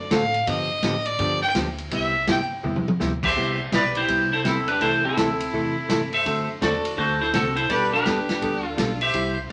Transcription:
0.00 fiddle D5
0.11 upright bass A2, hollow-body jazz guitar D3 A3 C4 F#4 A4, fiddle F5, kick, snare, hi-hat pedal, ride
0.34 ride
0.47 upright bass G2, hollow-body jazz guitar D3 F3 B3 D4 G4, fiddle D#5, kick, ride
0.83 upright bass A2, hollow-body jazz guitar D3 F3 B3 D4 G4, kick, snare, hi-hat pedal, ride
1.05 fiddle D5, ride
1.19 upright bass G2, hollow-body jazz guitar D3 F3 B3 D4 G4, kick, ride
1.42 fiddle G5
1.55 upright bass D2, hollow-body jazz guitar D3 F3 B3 D4 G4, kick, snare, hi-hat pedal, ride
1.78 ride
1.91 upright bass C2, hollow-body jazz guitar C3 G3 B3 E4 G4, fiddle E5, kick, ride
2.27 upright bass G2, hollow-body jazz guitar C3 G3 B3 E4 G4, fiddle G5, kick, snare, hi-hat pedal, ride
2.63 upright bass E2, hollow-body jazz guitar C3 G3 B3 E4 G4, mid tom
2.76 high tom
2.88 high tom
3.00 upright bass D2, hollow-body jazz guitar C3 G3 B3 E4 G4, snare, hi-hat pedal
3.23 electric slide guitar G4 E5, fiddle C5, kick, crash
3.36 upright bass C2, hollow-body jazz guitar C3 G3 B3 E4 G4, kick
3.72 upright bass B1, hollow-body jazz guitar C3 G3 B3 E4 G4, electric slide guitar G4 D5, fiddle B4, kick, snare, hi-hat pedal, ride
3.95 electric slide guitar E4 C5, fiddle G4, ride
4.08 upright bass C2, hollow-body jazz guitar C3 G3 B3 E4 G4, kick, ride
4.32 electric slide guitar E4 C5, fiddle A4
4.44 upright bass E2, hollow-body jazz guitar C3 G3 B3 E4 G4, electric slide guitar C4 A4, fiddle E4, kick, snare, hi-hat pedal, ride
4.68 electric slide guitar D4 B4, fiddle G4, ride
4.80 upright bass C2, hollow-body jazz guitar C3 E3 A3 E4 A4, electric slide guitar E4 C5, fiddle A4, kick, ride
5.04 electric slide guitar C4 A4, fiddle E4
5.16 upright bass D2, hollow-body jazz guitar C3 E3 A3 E4 A4, kick, snare, hi-hat pedal, ride
5.40 ride
5.53 upright bass E2, hollow-body jazz guitar C3 E3 A3 E4 A4, kick
5.89 upright bass G2, hollow-body jazz guitar C3 E3 A3 E4 A4, kick, snare, hi-hat pedal, ride
6.13 electric slide guitar A4 E5, fiddle C5, ride
6.25 upright bass F#2, hollow-body jazz guitar D3 A3 C4 F#4 A4, kick, ride
6.61 upright bass E2, hollow-body jazz guitar D3 A3 C4 F#4 A4, electric slide guitar F#4 D5, fiddle A4, kick, snare, hi-hat pedal, ride
6.85 ride
6.97 upright bass D2, hollow-body jazz guitar D3 A3 C4 F#4 A4, electric slide guitar F#4 C5, fiddle A4, kick
7.21 electric slide guitar E4 C5, fiddle A4
7.33 upright bass C2, hollow-body jazz guitar D3 A3 C4 F#4 A4, electric slide guitar C4 A4, fiddle F#4, kick, snare, hi-hat pedal, ride
7.56 electric slide guitar E4 C5, fiddle A4, ride
7.69 upright bass B1, hollow-body jazz guitar G3 B3 D4 A4, electric slide guitar G4 D5, fiddle B4, kick, ride
7.92 electric slide guitar D4 B4, fiddle G4
8.06 upright bass E2, hollow-body jazz guitar G3 B3 D4 A4, kick, snare, hi-hat pedal, ride
8.29 snare, ride
8.41 upright bass D2, hollow-body jazz guitar G3 B3 D4 A4, kick, ride
8.65 fiddle F4
8.70 electric slide guitar A4
8.77 upright bass B1, hollow-body jazz guitar G3 B3 D4 A4, kick, snare, hi-hat pedal, ride
9.01 electric slide guitar G4 E5, fiddle C5, ride
9.14 upright bass C2, hollow-body jazz guitar C3 G3 C4 E4 G4, kick, ride

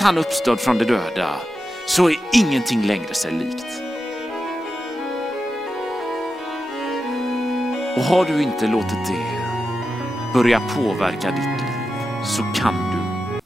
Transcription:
Already playing: violin D#5
0.02 violin F#5
0.19 violin C#5 F5
0.53 violin B4
0.88 violin A#4 C#5
1.22 violin G#4 D#5
1.39 violin F5
1.56 violin F#4 F#5
2.24 violin A#4 G#5
2.58 violin F#5
2.76 violin F5
2.93 violin B4 D#5
3.27 viola B3
3.61 viola D#4, violin D#5 F#5
3.78 violin C#5
3.95 violin B4
4.12 violin A#4
4.30 viola E4, violin G#4 E5
4.47 violin F#4
4.63 viola D#4, violin G#4 F#5
4.81 violin A#4
4.97 viola C#4, violin B4 G#5
5.32 viola G#4, violin C#5
5.50 violin B4
5.66 viola F#4, violin A#4 A#5
5.74 violin B5
5.82 violin A#5
5.90 violin B5
5.98 viola E4, violin A#5
6.06 violin B5
6.14 violin A#5
6.22 violin B5
6.30 violin A#5
6.35 viola D#4, violin F#4 B5
6.46 violin A#5
6.54 violin B5
6.62 violin A#5
6.70 viola C#4, violin G#4
6.87 violin A#4
7.04 viola B3, violin B4 G#5
7.73 viola D#4, violin C#5 F#5
8.08 violin B4
8.25 violin A#4
8.42 viola F#4, violin G#5
8.77 cello F#2, violin A#5
9.12 cello A#2, viola A#4
9.30 viola G#4
9.48 viola F#4
9.65 viola F4
9.81 cello B2, viola D#4, violin B5
9.99 viola C#4
10.17 cello A#2, viola D#4
10.35 viola F4
10.51 cello G#2, viola F#4
10.86 cello D#3, viola G#4
11.03 viola F#4
11.20 cello C#3, viola F4, violin G#5
11.55 cello B2
11.89 cello A#2, viola C#4, violin C#6
12.24 cello G#2, viola D#4
12.41 viola F4
12.58 cello F#2, viola F#4
13.28 cello A#2, viola G#4

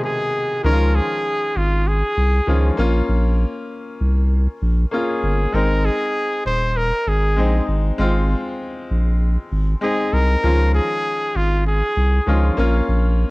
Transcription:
Already playing: grand piano B2 C3 D#3 G#3 A3 A#3 D#4
0.04 trumpet G#4
0.63 sub bass C#2, grand piano D#3 F3 G#3 C#4 D#4, trumpet A#4
0.72 grand piano F4
0.95 trumpet G#4
1.56 sub bass G#1, trumpet F4
1.87 trumpet G#4
2.17 sub bass C2
2.46 sub bass C#2, grand piano D#3 F3 G#3 C#4 F4
2.77 sub bass A#1, grand piano A#3 C#4 F4
3.09 sub bass A#1
4.01 sub bass C2
4.62 sub bass A#1
4.91 grand piano A#3 C#4 F4, trumpet G#4
5.23 sub bass G1
5.52 sub bass G#1, grand piano G#3 C4 D#4, trumpet A#4
5.85 trumpet G#4
6.45 sub bass D#1, trumpet C5
6.77 trumpet A#4
7.07 sub bass G#1, trumpet G#4
7.36 sub bass A#1, grand piano G#3 C4 D#4
7.68 sub bass G#1
7.98 sub bass G#1, grand piano G#3 C4 F4
8.91 sub bass A#1
9.52 sub bass G#1
9.81 grand piano G#3 C4 D#4, trumpet G#4
10.13 sub bass C2, trumpet A#4
10.43 sub bass C#2, grand piano D#3 F3 G#3 C#4 F4
10.75 trumpet G#4
11.35 sub bass G#1, trumpet F4
11.67 trumpet G#4
11.97 sub bass C2
12.26 sub bass C#2, grand piano D#3 F3 G#3 C#4 F4
12.57 sub bass A#1, grand piano A#3 C#4 F4
12.88 sub bass A#1

